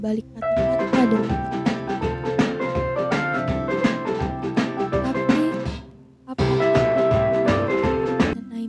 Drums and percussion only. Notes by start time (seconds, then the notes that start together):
0.56 kick, snare
0.79 snare
0.86 snare
0.93 snare, hi-hat pedal
1.15 snare
1.22 snare
1.29 kick, snare
1.52 snare
1.66 snare, hi-hat pedal
1.89 snare
2.02 kick, snare
2.25 snare
2.39 snare, hi-hat pedal
2.61 snare
2.68 snare
2.75 kick, snare
2.98 snare
3.12 snare, hi-hat pedal
3.33 snare
3.48 kick, snare
3.70 snare
3.77 snare
3.84 snare, hi-hat pedal
4.06 snare
4.14 snare
4.21 kick, snare
4.43 snare
4.57 snare, hi-hat pedal
4.79 snare
4.93 kick, snare
5.04 snare
5.15 snare
5.29 snare, hi-hat pedal
5.51 snare
5.59 snare
5.65 kick, crash
6.38 kick, snare, crash
6.61 snare
6.75 kick, snare, hi-hat pedal
6.97 snare
7.11 kick, snare
7.33 snare
7.47 kick, snare, hi-hat pedal
7.69 snare
7.77 snare
7.83 kick, snare
8.05 snare
8.20 kick, snare, hi-hat pedal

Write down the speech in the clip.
balik kata-kata demi aku. Tapi, apakah kau tak pernah berpikir mengenai